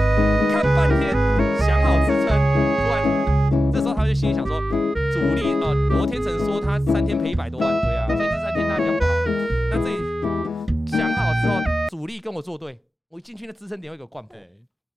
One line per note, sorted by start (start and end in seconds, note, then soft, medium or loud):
0.00 0.36 G#1 loud
0.00 0.64 B4 medium
0.00 0.63 D#5 loud
0.17 0.34 D#3 medium
0.17 0.34 G#3 medium
0.17 0.35 B3 medium
0.17 0.35 D#4 medium
0.39 0.56 D#3 medium
0.39 0.57 G#3 medium
0.39 0.57 B3 medium
0.39 0.58 D#4 medium
0.63 0.92 C#2 loud
0.63 0.88 G#4 medium
0.63 0.91 B4 loud
0.89 1.06 E3 medium
0.89 1.06 G#3 medium
0.89 1.06 C#4 medium
0.89 1.07 E4 medium
0.89 1.12 G4 medium
0.89 1.15 A#4 medium
1.12 1.41 G#1 loud
1.12 1.38 G#4 medium
1.12 1.41 B4 medium
1.36 1.54 E3 medium
1.36 1.54 G#3 medium
1.36 1.54 C#4 medium
1.36 1.55 E4 medium
1.36 1.61 A#4 medium
1.36 1.62 C#5 medium
1.59 2.01 C#2 medium
1.59 2.07 G#4 medium
1.59 2.10 D#5 medium
1.84 2.01 E3 medium
1.84 2.02 G#3 medium
1.84 2.02 C#4 medium
1.84 2.02 E4 medium
2.06 2.23 E3 medium
2.06 2.24 G#3 medium
2.06 2.24 C#4 medium
2.06 2.24 E4 medium
2.06 2.30 A#4 medium
2.06 2.30 C#5 medium
2.29 2.59 C#2 loud
2.29 3.48 G#4 medium
2.29 3.48 C#5 loud
2.55 2.72 E3 medium
2.55 2.73 G#3 medium
2.55 2.73 C#4 medium
2.55 2.73 E4 medium
2.78 3.08 G#1 medium
3.04 3.21 E3 medium
3.04 3.21 G#3 medium
3.04 3.21 C#4 medium
3.04 3.22 E4 medium
3.27 3.69 C#2 loud
3.51 3.68 E3 medium
3.51 3.69 G#3 medium
3.51 3.69 C#4 medium
3.51 3.69 E4 medium
3.73 3.91 E3 medium
3.73 3.91 G#3 medium
3.73 3.91 C#4 medium
3.73 3.92 E4 medium
3.97 4.26 C#2 medium
4.23 4.40 E3 medium
4.23 4.40 G#3 medium
4.23 4.40 C#4 medium
4.23 4.41 E4 medium
4.45 4.75 G#1 medium
4.45 4.74 G4 medium
4.70 4.88 E3 medium
4.70 4.89 G#3 medium
4.70 4.89 C#4 soft
4.70 4.89 E4 medium
4.70 4.95 G#4 medium
4.95 5.37 C#2 medium
4.95 5.43 A#4 medium
5.20 5.37 E3 medium
5.20 5.37 G#3 medium
5.20 5.37 C#4 medium
5.20 5.38 E4 medium
5.42 5.59 E3 medium
5.42 5.59 G#3 medium
5.42 5.60 C#4 medium
5.42 5.60 E4 medium
5.42 5.89 G#4 medium
5.65 5.94 C#2 medium
5.90 6.07 E3 medium
5.90 6.08 G#3 medium
5.90 6.08 C#4 medium
5.90 6.09 E4 medium
5.90 6.00 G4 medium
6.13 6.43 G#1 medium
6.13 6.83 G#4 medium
6.39 6.56 E3 medium
6.39 6.57 G#3 medium
6.39 6.57 C#4 medium
6.39 6.57 E4 medium
6.62 7.05 C#2 medium
6.87 7.04 E3 medium
6.87 7.04 G#3 medium
6.87 7.05 C#4 medium
6.87 7.05 E4 medium
7.09 7.27 E3 medium
7.09 7.27 G#3 medium
7.09 7.27 C#4 medium
7.09 7.27 E4 medium
7.33 7.62 E2 loud
7.58 7.75 E3 medium
7.58 7.76 G#3 medium
7.58 7.76 B3 medium
7.58 7.76 E4 medium
7.58 8.06 E5 medium
7.83 8.12 B1 medium
8.08 8.25 E3 medium
8.08 8.25 G#3 medium
8.08 8.25 B3 medium
8.08 8.26 E4 medium
8.08 8.13 D#5 medium
8.08 8.21 E5 medium
8.19 8.33 D#5 loud
8.31 8.73 E2 medium
8.31 8.57 E5 medium
8.55 8.72 E3 medium
8.55 8.72 G#3 medium
8.55 8.73 B3 medium
8.55 8.73 E4 medium
8.55 8.80 D#5 medium
8.77 8.94 E3 medium
8.77 8.94 G#3 medium
8.77 8.95 B3 medium
8.77 8.95 E4 medium
8.77 9.00 C#5 medium
9.00 9.30 E2 medium
9.00 9.27 B4 loud
9.26 9.43 E3 medium
9.26 9.43 G#3 medium
9.26 9.44 B3 medium
9.26 9.44 E4 medium
9.26 9.77 A#4 medium
9.50 9.79 B1 medium
9.74 9.92 E3 medium
9.74 9.92 G#3 medium
9.74 9.92 B3 medium
9.74 9.92 E4 medium
9.74 10.25 G#4 medium
9.99 10.41 E2 medium
10.22 10.39 E3 medium
10.22 10.39 G#3 medium
10.22 10.40 B3 medium
10.22 10.40 E4 medium
10.22 10.46 G4 medium
10.45 10.62 E3 medium
10.45 10.62 G#3 medium
10.45 10.62 B3 medium
10.45 10.62 E4 medium
10.68 10.97 D#2 loud
10.92 11.10 D#3 medium
10.92 11.11 G3 medium
10.92 11.11 A#3 medium
10.92 11.11 D#4 medium
10.92 11.68 G5 loud
11.17 11.46 A#1 loud
11.43 11.60 D#3 medium
11.43 11.60 G3 medium
11.43 11.60 A#3 medium
11.43 11.61 D#4 medium
11.66 11.89 D#2 medium
11.66 11.89 D#5 medium